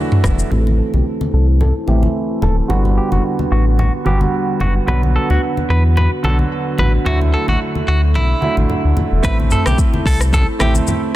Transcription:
0.00 0.50 E3 medium
0.00 0.53 F#3 medium
0.00 0.51 A3 medium
0.00 0.47 D4 medium
0.00 0.53 D4 medium
0.00 0.47 F#4 medium
0.00 0.53 F#4 medium
0.00 0.49 A4 medium
0.00 0.49 E5 medium
0.12 mid tom medium
0.24 0.43 E1 medium
0.24 kick loud
0.24 cross-stick loud
0.24 high conga medium
0.24 low conga medium
0.24 shaker medium
0.39 shaker medium
0.50 0.81 A1 loud
0.50 1.25 E3 medium
0.50 1.25 A3 medium
0.50 1.26 C4 medium
0.50 2.67 E4 medium
0.50 0.59 G4 medium
0.50 2.67 A4 medium
0.50 0.64 B4 loud
0.50 2.67 C5 medium
0.50 2.67 A5 medium
0.50 low conga medium
0.59 1.29 A4 medium
0.67 high conga medium
0.79 0.92 A4 medium
0.93 1.02 B1 medium
0.93 1.04 G4 medium
0.93 high conga medium
1.21 high conga medium
1.33 1.72 C2 medium
1.33 1.46 A4 medium
1.61 1.74 A4 medium
1.61 low conga medium
1.86 2.07 A1 medium
1.86 2.42 E3 medium
1.86 2.43 A3 medium
1.86 2.43 C4 medium
1.86 2.43 E4 medium
1.86 2.01 G4 medium
1.86 high conga medium
2.03 high conga medium
2.42 2.62 D1 medium
2.42 2.55 A4 medium
2.42 high conga medium
2.42 low conga medium
2.68 2.99 G1 loud
2.68 3.43 D3 medium
2.68 3.44 G3 medium
2.68 4.85 G3 medium
2.68 3.44 B3 medium
2.68 9.20 D4 medium
2.68 2.83 F#4 loud
2.68 3.44 F#4 medium
2.68 7.02 B4 medium
2.68 7.02 F#5 medium
2.68 low conga medium
2.85 high conga medium
2.97 3.10 G4 medium
3.12 3.20 F#1 medium
3.12 3.23 F#4 medium
3.12 high conga medium
3.39 high conga medium
3.51 3.90 A1 medium
3.51 3.64 F#4 medium
3.79 3.92 F#4 medium
3.79 low conga medium
4.05 4.25 G1 medium
4.05 4.60 D3 medium
4.05 4.61 G3 medium
4.05 4.61 B3 medium
4.05 4.62 F#4 medium
4.05 4.19 G4 medium
4.05 high conga medium
4.21 high conga medium
4.60 4.80 F#1 medium
4.60 4.73 F#4 medium
4.60 high conga medium
4.60 low conga medium
4.86 5.18 B1 loud
4.86 5.61 D3 medium
4.86 5.62 F#3 medium
4.86 5.62 B3 medium
4.86 7.04 F#4 medium
4.86 5.63 F#4 medium
4.86 5.01 B4 loud
4.86 low conga medium
5.03 high conga medium
5.16 5.28 A4 medium
5.30 5.39 D2 medium
5.30 5.41 F#4 medium
5.30 high conga medium
5.57 high conga medium
5.69 6.08 E2 loud
5.69 5.83 B4 medium
5.97 6.10 B4 medium
5.97 low conga medium
6.23 6.43 B1 loud
6.23 6.79 D3 medium
6.23 6.79 F#3 medium
6.23 6.79 B3 medium
6.23 6.80 F#4 medium
6.23 6.37 A4 medium
6.23 high conga medium
6.39 high conga medium
6.78 6.98 A1 medium
6.78 6.92 B4 medium
6.78 high conga medium
6.78 low conga medium
7.04 7.36 D2 loud
7.04 7.79 D3 medium
7.04 7.80 F#3 medium
7.04 7.80 A3 medium
7.04 7.81 E4 medium
7.04 9.22 F#4 medium
7.04 7.19 F#4 loud
7.04 9.22 A4 medium
7.04 9.22 E5 medium
7.04 low conga medium
7.21 high conga medium
7.34 7.46 A4 medium
7.48 7.57 A1 medium
7.48 7.59 F#4 medium
7.48 high conga medium
7.75 high conga medium
7.88 8.16 D2 medium
7.88 8.01 F#4 medium
8.15 8.34 B1 medium
8.15 8.55 E4 medium
8.15 low conga medium
8.41 8.97 D3 medium
8.41 8.97 F#3 medium
8.41 8.97 A3 medium
8.41 8.98 E4 medium
8.41 high conga medium
8.57 8.66 A1 medium
8.57 high conga medium
8.70 low conga medium
8.84 8.93 D2 medium
8.97 high conga medium
8.97 low conga medium
9.12 9.20 E1 medium
9.23 9.54 A1 loud
9.23 9.98 A3 medium
9.23 9.98 C4 medium
9.23 11.15 E4 medium
9.23 9.99 E4 medium
9.23 11.15 A4 medium
9.23 9.37 B4 loud
9.23 11.15 C5 medium
9.23 11.15 A5 medium
9.23 kick loud
9.23 low conga medium
9.23 shaker medium
9.40 high conga medium
9.51 9.64 A4 medium
9.51 mid tom medium
9.51 shaker medium
9.66 9.75 B1 loud
9.66 9.77 G4 medium
9.66 cross-stick loud
9.66 high conga medium
9.66 shaker medium
9.78 kick loud
9.78 shaker medium
9.94 high conga medium
10.06 10.45 C2 medium
10.06 10.19 A4 medium
10.06 kick loud
10.06 open hi-hat medium
10.06 shaker medium
10.21 cross-stick medium
10.21 shaker medium
10.33 10.46 A4 medium
10.33 kick medium
10.33 low conga medium
10.33 shaker medium
10.59 10.80 A1 loud
10.59 11.15 A3 medium
10.59 11.15 C4 medium
10.59 11.15 E4 medium
10.59 10.73 G4 medium
10.59 cross-stick loud
10.59 high conga medium
10.59 shaker medium
10.75 high conga medium
10.75 shaker medium
10.87 high conga medium
10.87 low conga medium
10.87 shaker medium

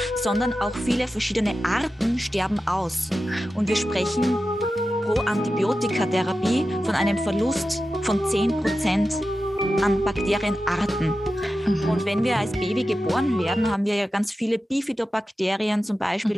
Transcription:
0.00 0.14 F#1 medium
0.00 0.72 B4 medium
0.16 0.25 F#1 soft
0.16 ride soft
0.33 0.88 G#1 medium
0.33 ride medium
0.73 0.89 F#3 medium
0.73 0.89 B3 medium
0.73 0.89 D#4 medium
0.73 ride soft
0.89 1.43 A#1 medium
0.89 snare medium
0.89 hi-hat pedal soft
0.89 ride medium
1.29 ride soft
1.43 1.98 B1 medium
1.43 1.80 F#3 medium
1.43 1.80 B3 medium
1.43 1.81 D#4 medium
1.43 ride medium
1.83 ride soft
1.99 2.54 C#2 medium
1.99 snare medium
1.99 hi-hat pedal soft
1.99 ride medium
2.39 ride soft
2.55 3.09 D#2 medium
2.55 ride soft
2.94 ride soft
3.10 3.65 F#2 medium
3.10 3.46 F#3 medium
3.10 3.47 B3 medium
3.10 3.47 D#4 medium
3.10 snare medium
3.10 hi-hat pedal soft
3.10 ride medium
3.50 ride soft
3.65 4.20 E2 medium
3.65 4.02 E3 medium
3.65 4.02 G#3 medium
3.65 4.02 B3 medium
3.65 4.02 D#4 medium
3.65 4.64 G#4 medium
3.65 ride soft
4.06 snare soft
4.06 ride soft
4.21 4.57 F#2 medium
4.21 snare medium
4.21 hi-hat pedal soft
4.21 ride medium
4.59 4.68 F#2 soft
4.59 5.13 A#4 loud
4.59 ride soft
4.76 5.31 G#2 medium
4.76 ride soft
5.16 5.91 G#4 medium
5.16 kick medium
5.16 ride medium
5.32 5.86 A#2 medium
5.32 5.68 E3 medium
5.32 5.68 G#3 medium
5.32 5.68 B3 medium
5.32 5.68 D#4 medium
5.32 hi-hat pedal soft
5.71 ride soft
5.87 6.42 G#2 medium
5.87 6.24 E3 medium
5.87 6.24 G#3 medium
5.87 6.24 B3 medium
5.87 6.24 D#4 medium
5.87 6.86 F#4 medium
5.87 ride medium
6.28 ride soft
6.43 6.97 F#2 medium
6.43 6.79 E3 soft
6.43 6.79 G#3 soft
6.43 6.80 B3 medium
6.43 6.80 D#4 medium
6.43 snare medium
6.43 hi-hat pedal medium
6.43 ride medium
6.84 6.91 E4 medium
6.84 ride soft
6.99 7.53 E2 medium
6.99 7.96 E4 medium
6.99 ride medium
7.39 ride soft
7.55 8.09 D2 medium
7.55 snare medium
7.55 hi-hat pedal medium
7.55 ride medium
7.93 8.11 F#4 medium
7.93 ride soft
8.09 8.64 D#2 medium
8.09 8.50 G4 medium
8.09 ride medium
8.49 8.62 D#4 medium
8.49 ride soft
8.65 9.19 C#2 medium
8.65 8.68 D4 medium
8.65 9.23 D#4 medium
8.65 snare medium
8.65 hi-hat pedal medium
8.65 ride medium
9.05 ride soft
9.20 9.56 A#1 medium
9.20 9.58 G4 medium
9.20 ride soft
9.59 9.68 A#1 soft
9.59 9.76 D#3 medium
9.59 9.76 G3 medium
9.59 9.77 C#4 medium
9.59 9.77 F#4 medium
9.59 10.11 G4 loud
9.59 ride soft
9.77 10.31 F#1 medium
9.77 snare medium
9.77 hi-hat pedal soft
9.77 ride medium
10.16 10.31 F#3 medium
10.16 10.31 B3 medium
10.16 10.32 D#4 medium
10.16 11.30 G#4 medium
10.16 kick soft
10.16 ride soft
10.32 10.86 G#1 medium
10.32 ride medium
10.71 ride soft
10.87 11.41 B1 medium
10.87 snare medium
10.87 hi-hat pedal soft
10.87 ride medium
11.26 11.44 F#4 medium
11.26 kick soft
11.26 ride soft
11.42 11.96 D#2 medium
11.42 12.33 G4 medium
11.42 ride medium
11.82 11.97 D#3 medium
11.82 11.97 G3 medium
11.82 11.98 C#4 medium
11.82 11.97 F#4 medium
11.82 ride soft
11.97 12.52 G2 medium
11.97 hi-hat pedal medium
12.18 mid tom medium
12.36 12.53 G#3 soft
12.36 12.53 D#4 soft
12.36 12.53 F#4 medium
12.36 12.53 B4 medium
12.36 mid tom medium
12.53 13.07 G#2 medium
12.53 13.41 F#4 medium
12.53 kick medium
12.53 crash medium
12.92 ride soft
13.08 13.62 F#2 medium
13.08 snare medium
13.08 hi-hat pedal soft
13.08 ride medium
13.39 13.48 A4 medium
13.48 13.75 A#4 medium
13.48 ride soft
13.63 13.75 D#2 medium
13.63 ride medium

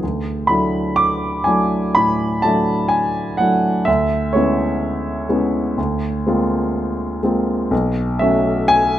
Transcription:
0.03 0.49 D2 soft
0.47 1.42 F#3 soft
0.47 1.43 A3 soft
0.47 1.43 D4 soft
0.47 1.43 E4 soft
0.47 0.96 B5 medium
0.96 1.46 D6 medium
1.44 1.92 F#3 soft
1.44 1.92 A3 soft
1.44 1.93 D4 soft
1.44 1.93 E4 soft
1.44 1.95 G#5 medium
1.95 2.43 A2 soft
1.95 2.44 B5 medium
2.42 3.35 F#3 soft
2.42 3.35 A3 soft
2.42 3.35 D4 soft
2.42 3.35 E4 soft
2.42 2.90 A5 medium
2.88 3.38 G#5 medium
3.37 3.84 F#3 soft
3.37 3.84 A3 soft
3.37 3.84 D4 soft
3.37 3.84 E4 soft
3.37 3.87 F#5 medium
3.85 4.33 D2 medium
3.85 4.34 E5 medium
4.33 5.25 G#3 soft
4.33 5.26 B3 soft
4.33 5.26 C#4 soft
4.33 5.26 E4 soft
4.33 7.22 C#5 medium
5.29 5.74 G#3 soft
5.29 5.74 B3 soft
5.29 5.74 C#4 soft
5.29 5.74 E4 soft
5.78 6.25 D2 soft
6.27 7.19 G#3 soft
6.27 7.19 A#3 soft
6.27 7.19 C4 soft
6.27 7.20 F4 soft
7.23 7.68 G#3 soft
7.23 7.68 A#3 soft
7.23 7.68 C4 soft
7.23 7.68 F4 soft
7.71 8.19 B1 medium
8.19 8.99 F#3 soft
8.19 8.99 A3 soft
8.19 8.99 C#4 soft
8.19 8.99 F#4 soft
8.19 8.69 E5 medium
8.68 8.99 G#5 loud

